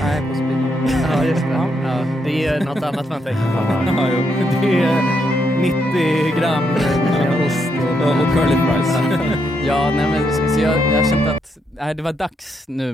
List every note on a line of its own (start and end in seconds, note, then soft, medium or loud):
0.05 3.11 C3 soft
0.05 2.51 E3 soft
0.05 3.11 E3 soft
0.05 1.69 C4 medium
3.30 6.28 C3 medium
3.30 6.28 G3 soft
3.30 6.28 C4 soft
3.30 3.83 E4 medium
3.81 4.31 F4 medium
4.30 4.79 G4 medium
4.80 5.32 B4 medium
5.31 5.83 C5 medium
5.81 6.33 B4 medium
6.32 7.73 B2 medium
6.32 7.72 F3 medium
6.32 7.72 D4 soft
6.32 6.83 A4 medium
6.81 7.29 G4 medium
7.30 7.78 F4 medium
7.75 9.19 C3 medium
7.75 9.18 E3 medium
7.75 9.18 C4 soft
7.75 9.23 E4 medium
9.21 11.38 D2 medium
9.21 11.38 D3 medium
9.21 11.38 A3 medium
9.21 9.71 F4 medium
9.70 10.19 G4 medium
10.17 10.66 A4 medium
10.64 11.14 C5 medium
11.12 11.38 D5 medium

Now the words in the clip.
Nej, på Sibyllan. Ja just det. Ja. Ja, det är något annat man tänker på. ja, jo. Det är 90 gram med ost och och, och curly fries. ja nej men så så jag, jag har känt att nej, det var dags nu